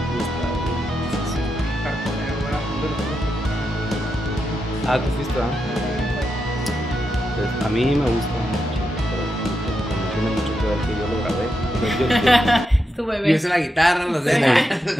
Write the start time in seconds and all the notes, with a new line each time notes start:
Already playing: E1 E2 B2 E3 G#3 B3 E4 G#4 B4
0.00 E3
0.19 E1 E3 G#3 B3 E4 G#4 B4, snare, crash
0.42 E1 E2 B2 E3 G#3 B3 E4, kick
0.55 kick
0.65 E1 E2 B2 E3 G#3 B3 E4 G#4, kick, crash
0.88 E1 E3 G#3 B3 E4 G#4 D#5
1.02 snare
1.12 G#1 E2 B2 E3 G#3 B3 E4 G#4, snare, crash
1.35 D#3 E3 G#3 B3 E4 G#4 G#5, kick
1.59 A1 A2 E3 A3 C#4 E4 A4 A5 C#6, kick, crash
1.82 A3 C#4 E4
2.05 A1 E3 A3 C#4 E4 G#5, snare, crash
2.28 A1 A2 E3 A3 C#4 E4, kick
2.41 kick
2.51 A1 A2 E3 A3 C#4 E4 C#5, kick, crash
2.73 A1 A3 C#4 E4
2.97 C#2 A2 E3 A3 C#4 E4 E5, snare, crash
3.20 A1 A3 C#4 E4, kick
3.44 A1 A2 E3 A3 C#4 E4 F#5, kick, crash
3.67 A1 A3 C#4 E4
3.90 A1 E3 A3 C#4 E4, snare, crash
4.13 A1 A2 E3 A3 C#4 E4, kick
4.26 kick
4.36 A1 A2 E3 A3 C#4 E4, kick, crash
4.59 A1 A3 C#4 E4
4.73 snare
4.82 A#1 A2 E3 A3 C#4 E4, snare, crash
5.06 G#3 A3 C#4 E4, kick
5.29 B1 B2 D#3 F#3 A3 B3 F#4 F#5 B5 D#6, kick, crash
5.52 A3 B3 F#4 G#5
5.76 B1 D#3 A3 B3 F#4 A4, snare, crash
5.99 B1 B2 D#3 A3 B3 D#4 F#4 A5, kick
6.10 kick
6.21 B1 B2 D#3 F#3 A3 B3 F#4 B5, kick, crash
6.44 B1 A3 B3 F#4
6.57 snare
6.67 D#2 B2 D#3 A3 B3 D#4 F#4, snare, crash
6.91 B1 A3 B3 F#4 F#5, kick
7.14 B1 B2 D#3 F#3 A3 B3 F#4, kick, crash
7.36 B1 A3 B3 F#4
7.59 B1 D#3 A3 B3 F#4 A4, snare, crash
7.73 snare
7.83 B1 B2 D#3 A3 B3 D#4 F#4, kick
7.95 kick
8.04 B1 B2 D#3 F#3 A3 B3 F#4, kick, crash
8.08 F#3
8.28 B1 A3 B3 F#4
8.51 D#2 B2 D#3 A3 B3 D#4 F#4, snare, crash
8.74 A3 B3 F#4, kick
8.98 A1 A2 E3 A3 C#4 E4 C#5 E5 G#5 E6, kick, crash
9.21 A3 C#4 E4
9.44 A1 E3 A3 C#4 E4 G#4, snare, crash
9.57 snare
9.65 A1 A2 E3 A3 C#4 E4 D#5, kick
9.79 kick
9.88 A1 A2 E3 A3 C#4 E5, kick, crash
9.92 E4
10.11 A1 C#4 E4 C#5
10.15 A3
10.36 C#2 A2 E3 A3 C#4 E4, snare, crash
10.58 A1 G#3 A3 C#4 E4 B4, kick
10.80 E1 E2 B2 E3 B3 B4 E5 F#5, kick, crash
10.84 E4 F#4
11.04 E1 E3 B3 E4 F#4 E5
11.28 E1 E3 B3 E4 F#4, snare, crash
11.41 snare
11.51 E1 E2 B2 E3 B3 E4 F#4, kick
11.63 kick
11.74 E1 E2 B2 E3 B3 E4 F#4, kick, snare
11.87 snare
11.97 E1 E3 B3 E4 F#4
12.10 snare
12.20 F#1 E2 B2 E3 B3 E4 F#4, snare
12.44 E3 B3 E4 F#4, snare
12.57 snare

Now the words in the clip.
y está bien macizo. Está bien hardcoreero, ¿verdad? Son de los rolas que tocaron la última vez que vinieron. Ah, Sí. tú fuiste, ¿ah? Yo Sí. también fui. Es- a mí me gusta un chingo, pero yo creo que también tiene mucho que ver que yo lo grabé. O sea, yo... tu es la guitarra, los de